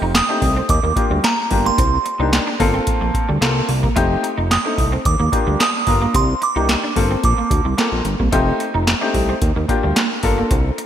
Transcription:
0.02 F1 D#4
0.15 D#6, snare, clap, closed hi-hat
0.29 A3 C4 D4 D#4 G4
0.42 C2, muted clean electric guitar stroke, kick, open hi-hat
0.56 C4
0.69 D#2 D6, kick, closed hi-hat
0.83 D#2 A#3
0.96 A#3 D4 F4 G4, muted clean electric guitar stroke, kick, closed hi-hat
1.11 D2 G3
1.24 A#3 A#5, snare, clap, closed hi-hat
1.50 G1 A#3 D4 F4 G4, muted clean electric guitar stroke, kick, open hi-hat
1.66 A#3 C6
1.78 C2 C4, kick, closed hi-hat
2.06 muted clean electric guitar stroke, closed hi-hat
2.19 C2 A#3 D4 D#4 G4
2.33 snare, clap, closed hi-hat
2.47 D4
2.60 G1 A#3 C4 F4 A4, muted clean electric guitar stroke, kick, open hi-hat
2.74 C4
2.87 kick, closed hi-hat
3.01 A#1 A#3
3.14 muted clean electric guitar stroke, kick, closed hi-hat
3.29 D2 G3
3.41 C2 A#3 C4 F4 A4, snare, clap, closed hi-hat
3.69 C2, muted clean electric guitar stroke, open hi-hat
3.83 A#3, kick
3.96 F1 A3 C4 D#4 F4 G4, kick, closed hi-hat
4.23 muted clean electric guitar stroke, closed hi-hat
4.38 F1 D#4
4.51 D#6, snare, clap, closed hi-hat
4.65 A3 C4 D4 D#4 A4
4.78 C2, muted clean electric guitar stroke, kick, open hi-hat
4.92 C4
5.05 D#2 D6, kick, closed hi-hat
5.20 D#2 A#3
5.32 A#3 D4 F4 G4, muted clean electric guitar stroke, kick, closed hi-hat
5.47 D2 G3
5.60 A#3 D#6, snare, clap, closed hi-hat
5.87 G1 A#3 D4 F4 A#4, muted clean electric guitar stroke, kick, open hi-hat
6.02 A#3
6.14 C2 C4 C6, kick, closed hi-hat
6.42 D6, muted clean electric guitar stroke, closed hi-hat
6.56 C2 A#3 D4 D#4 G4
6.69 snare, clap, closed hi-hat
6.83 D4
6.96 G1 A#3 C4 F4 A4, muted clean electric guitar stroke, kick, open hi-hat
7.11 C4
7.24 A#1 D6, kick, closed hi-hat
7.38 A#3
7.51 D2, muted clean electric guitar stroke, kick, closed hi-hat
7.65 C2 G3
7.77 A#3 C4 F4 A4, snare, clap, closed hi-hat
7.92 A#1
8.05 G1, muted clean electric guitar stroke, closed hi-hat
8.20 C2 A#3, kick
8.32 F1 A3 C4 D#4 F4 G4, kick, closed hi-hat
8.60 muted clean electric guitar stroke, closed hi-hat
8.74 F1 D#4
8.87 snare, clap, closed hi-hat
9.01 A3 C4 D4 D#4 G4
9.14 C2, muted clean electric guitar stroke, kick, open hi-hat
9.29 C4
9.42 D#2, kick, closed hi-hat
9.56 D#2 A#3
9.68 A#3 D4 F4 G4, muted clean electric guitar stroke, kick, closed hi-hat
9.83 D2 G3
9.96 A#3, snare, clap, closed hi-hat
10.23 G1 A#3 D4 F4 A4, muted clean electric guitar stroke, kick, open hi-hat
10.38 A#3
10.51 C2 C4, kick, closed hi-hat
10.78 muted clean electric guitar stroke, closed hi-hat

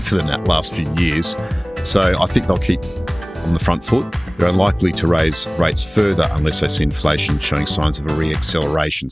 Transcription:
Already playing: E3 A3 C4 G4
0.07 muted clean electric guitar stroke, high conga
0.18 A2 E3 A3 C4 G4, muted clean electric guitar stroke, open hi-hat, shaker
0.33 A2 A4, muted clean electric guitar stroke, closed hi-hat, shaker
0.46 A1, muted clean electric guitar stroke, kick, closed hi-hat, shaker
0.59 G4, shaker
0.71 A2, open hi-hat, high conga, shaker
0.85 A2, closed hi-hat, shaker
0.98 A1, kick, clap, closed hi-hat, shaker
1.11 G4 A4 C5 E5
1.24 A2 E3 A3 C4 G4 C5, open hi-hat, shaker
1.38 A2, closed hi-hat, high conga, shaker
1.50 E2 E3 G3 D4 F#5, kick, closed hi-hat, shaker
1.64 B4, shaker
1.77 E1 F#4 G4 D5 E5, open hi-hat, low conga, shaker
1.91 E1 D5, open hi-hat, shaker
2.03 E2, kick, clap, closed hi-hat, shaker
2.17 muted clean electric guitar stroke, high conga, low conga, shaker
2.29 E1 E3 G3 D4 F#5, muted clean electric guitar stroke, open hi-hat, low conga, shaker
2.43 E1, muted clean electric guitar stroke, closed hi-hat, shaker
2.56 E2 B4, muted clean electric guitar stroke, kick, closed hi-hat, swell, shaker
2.70 kick, shaker
2.82 E1, open hi-hat, high conga, shaker
2.96 E1, closed hi-hat, shaker
3.08 E2 E3 G3 D4 G4, kick, clap, closed hi-hat, shaker
3.22 F#4 G4 D5 G5, shaker
3.35 E1 E3 G3 D4 E4, open hi-hat, shaker
3.49 E1, closed hi-hat, high conga, shaker
3.61 A1 E3 A3 C4 G4, kick, closed hi-hat, shaker
3.88 A2 G4 A4 C5 E5, open hi-hat, low conga, shaker
4.01 A2, closed hi-hat, shaker
4.14 A1, kick, clap, closed hi-hat, shaker
4.27 muted clean electric guitar stroke, high conga
4.40 A2 E3 A3 C4 G4, muted clean electric guitar stroke, open hi-hat, shaker
4.54 A2 A4, muted clean electric guitar stroke, closed hi-hat, shaker
4.67 A1, muted clean electric guitar stroke, kick, closed hi-hat, shaker
4.80 G4, shaker
4.93 A2, open hi-hat, high conga, shaker
5.07 A2, closed hi-hat, shaker
5.19 A1, kick, clap, closed hi-hat, shaker
5.33 G4 A4 C5 E5
5.45 A2 E3 A3 C4 G4 C5, open hi-hat, shaker
5.59 A2, closed hi-hat, high conga, shaker
5.71 G1 D3 G3 B3 F#5, kick, closed hi-hat, shaker
5.98 G2 F#4 G4 B4 D5, open hi-hat, low conga, shaker
6.11 G2 B4, open hi-hat, shaker
6.24 G1, kick, clap, shaker
6.38 muted clean electric guitar stroke, high conga, low conga
6.50 G2 D3 G3 B3 F#5, muted clean electric guitar stroke, open hi-hat, shaker
6.64 G2 A4, muted clean electric guitar stroke, closed hi-hat, shaker
6.77 G1, muted clean electric guitar stroke, kick, closed hi-hat, shaker
6.91 kick, shaker
7.04 G2, open hi-hat, high conga, shaker
7.17 G2 G4, closed hi-hat, shaker
7.30 G1 G4, kick, clap, closed hi-hat, shaker
7.43 F#4 G4 B4 D5
7.56 G2 D3 G3 B3 F#4, open hi-hat, shaker
7.70 G2, closed hi-hat, high conga, shaker
7.82 A1 E3 A3 G4, kick, closed hi-hat, shaker
8.09 A2 G4 A4 C5 E5, open hi-hat, low conga, shaker
8.22 A2, closed hi-hat, shaker
8.35 A1, kick, clap, closed hi-hat, shaker
8.48 muted clean electric guitar stroke, high conga
8.61 A2 E3 A3 C4 G4, muted clean electric guitar stroke, open hi-hat, shaker

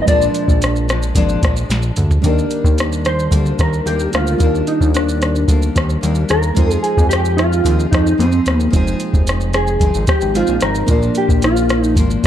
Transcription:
Already playing: G#3
0.02 G#3 D#5
0.07 A#1 A#2 F3 G#3 D4 F4 A#4 D5, kick, closed hi-hat, shaker
0.22 shaker
0.34 closed hi-hat, shaker
0.48 A#1, kick, shaker
0.62 cross-stick, closed hi-hat, shaker
0.76 shaker
0.88 G#3 D4, cross-stick, closed hi-hat, shaker
0.92 F3
1.03 shaker
1.15 G#1 A#2 F3 G#3 D4, kick, closed hi-hat, shaker
1.29 shaker
1.42 A#1 F3 G#3 D4, kick, cross-stick, closed hi-hat, shaker
1.56 shaker
1.70 A#1, snare, closed hi-hat, shaker
1.82 shaker
1.96 D2, closed hi-hat, mid tom, shaker
2.11 floor tom, shaker
2.21 D#2 D#3 G3 D4 D#4, kick, closed hi-hat, shaker
2.26 A#3 D4 A#4
2.38 shaker
2.51 closed hi-hat, shaker
2.64 D#2, kick, shaker
2.78 cross-stick, closed hi-hat, shaker
2.92 shaker
3.05 C5, cross-stick, closed hi-hat, shaker
3.19 shaker
3.31 D2 D#3 G3 A#3 D4, kick, closed hi-hat, shaker
3.46 shaker
3.59 D#2 A#4, kick, cross-stick, closed hi-hat, shaker
3.73 shaker
3.86 D#2 D#3 G3 A#3 G4, closed hi-hat, shaker
3.90 D4
3.99 shaker
4.13 D2 F4, cross-stick, closed hi-hat, shaker
4.27 shaker
4.37 D#2 D#3 G3 D4, kick, closed hi-hat, shaker
4.42 A#3 D4 F4
4.55 shaker
4.67 D#4, closed hi-hat, shaker
4.81 D#2, kick, shaker
4.94 D4, cross-stick, closed hi-hat, shaker
5.09 shaker
5.22 cross-stick, closed hi-hat, shaker
5.35 shaker
5.48 D2 D#3 G3 A#3 D4, kick, closed hi-hat, shaker
5.62 shaker
5.76 D#2, kick, cross-stick, closed hi-hat, shaker
5.90 shaker
6.01 D#2 D#3 G3 A#3, closed hi-hat, shaker
6.05 D4
6.15 shaker
6.29 D#2 A#4, cross-stick, closed hi-hat, shaker
6.43 shaker
6.54 F2 F3 G#3 C4 D#4 F4, kick, closed hi-hat, shaker
6.59 D#4 G#4 C5
6.71 shaker
6.83 G#4, closed hi-hat, shaker
6.97 F2, kick, shaker
7.09 G4, cross-stick, closed hi-hat, shaker
7.25 shaker
7.37 F4, cross-stick, closed hi-hat, shaker
7.53 shaker
7.64 D#2 F3 C4 D#4, kick, closed hi-hat, shaker
7.68 G#4
7.80 shaker
7.91 F2 D#4, kick, cross-stick, closed hi-hat, shaker
8.07 shaker
8.18 F2 F3 C4 D#4 G#4, closed hi-hat, shaker
8.32 shaker
8.46 D#2, cross-stick, closed hi-hat, shaker
8.60 shaker
8.70 F1 F3 G#3 C4 D#4 F4, kick, closed hi-hat, shaker
8.75 D#4 G#4 C5
8.88 shaker
9.00 closed hi-hat, shaker
9.13 F1, kick, shaker
9.27 cross-stick, closed hi-hat, shaker
9.40 shaker
9.53 G#4, cross-stick, closed hi-hat, shaker
9.67 shaker
9.79 G1 F3 C4 D#4 G#4, kick, closed hi-hat, shaker
9.94 G#1, shaker
10.07 G4, kick, cross-stick, closed hi-hat, shaker
10.21 G#1, shaker
10.34 F3 G#3 C4 D#4 F4 G#4 C5, closed hi-hat, shaker
10.47 A#1, shaker
10.61 G#1 A#4, cross-stick, closed hi-hat, shaker
10.75 shaker
10.86 A#1 A#2 F3 A#3 D4 F4, kick, closed hi-hat, shaker
10.91 A#3 D4 D5
11.02 shaker
11.15 G4, closed hi-hat, shaker
11.29 A#1, kick, shaker
11.42 F4, cross-stick, closed hi-hat, shaker
11.57 shaker
11.69 cross-stick, closed hi-hat, shaker
11.84 shaker
11.95 G#1 A#2 F3 A#3 D4, kick, closed hi-hat, shaker
12.10 shaker
12.24 kick, closed hi-hat, shaker

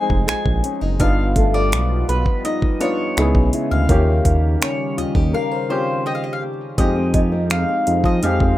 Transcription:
Already playing: F3 G#3 C4 D#4 G4 G#4 G#5
0.10 F1, kick
0.27 A#1 G#4 G#5, finger snap, closed hi-hat
0.46 A#1, kick
0.63 C#4, closed hi-hat
0.81 F#1 D#4
0.99 G1 G2 G3 B3 D4 D#4 F4 F5, kick, closed hi-hat
1.36 A3, kick, closed hi-hat
1.54 B3 D5
1.72 B1 F3, finger snap, closed hi-hat
2.08 B1 B3 B4, closed hi-hat
2.26 kick
2.44 D#4 D#5, closed hi-hat
2.62 kick
2.80 B3 D4 D#4 F4 C#5, closed hi-hat
3.16 C#2 C#3 E3 G#3 B3 D#4 E4 G#4, finger snap, closed hi-hat
3.35 B1, kick
3.53 E4, closed hi-hat
3.71 D2 F5
3.89 D#2 C#3 D#3 G3 A#3 C#4 F4 G4, kick, closed hi-hat
4.25 D#2 G4, kick, closed hi-hat
4.61 C#4 C#5, finger snap, closed hi-hat
4.97 D#2 F4 D#5, closed hi-hat
5.15 D#2 G4, kick
5.33 A#4 F5
5.51 C5
5.69 C4 C#4 F4 G4 C5
6.06 C5 D#5 G5
6.15 F5
6.24 D#5
6.33 F5
6.42 G4
6.78 F2 F3 G#3 C4 D#4 G4 D#5, kick, closed hi-hat
6.96 C4
7.14 D#4 D#5, kick, closed hi-hat
7.32 C4
7.50 D#4 F5, finger snap, closed hi-hat
7.69 C4
7.87 F2 D#4, closed hi-hat
8.04 F3 C4 D#5, kick
8.23 F2 F3 G#3 C4 D#4 G4 F5, closed hi-hat
8.40 C4, kick

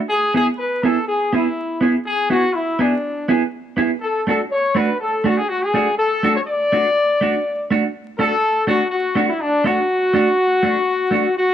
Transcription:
0.09 G#4
0.34 B3 E4 G#4
0.58 B4
0.83 B3 E4 G#4 A4
1.07 G#4
1.32 B3 E4 G#4
1.81 B3 E4 G#4
2.06 G#4
2.30 B3 E4 F#4 G#4
2.54 E4
2.79 B3 D4 E4 G#4
3.28 B3 E4 G#4
3.77 B3 E4 G#4
4.01 A4
4.27 A3 D4 F#4 A4
4.51 C#5
4.75 A3 D4 F#4 B4
5.00 A4
5.24 A3 D4 F#4
5.38 G#4
5.49 F#4
5.63 G#4
5.74 A3 D4 F#4
5.98 A4
6.23 A3 D4 F#4
6.36 C#5
6.48 D5
6.72 A3 D4 F#4
7.21 A3 D4 F#4
7.71 A3 D4 F#4
8.19 A3 D4 F#4 A4
8.67 A3 D4 F#4
8.90 F#4
9.15 A3 D4 F#4
9.28 E4
9.41 D4
9.64 A3 D4 F#4
10.13 A3 D4 F#4
10.63 A3 D4 F#4
11.11 A3 D4 F#4
11.37 F#4

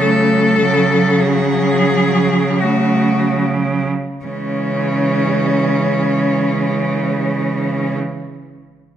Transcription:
Already playing: C#3
0.01 F#3 A3 A4
0.62 F#3
1.21 G#4
2.60 A3 F#4
4.24 C#3 E3 G#3 C#4

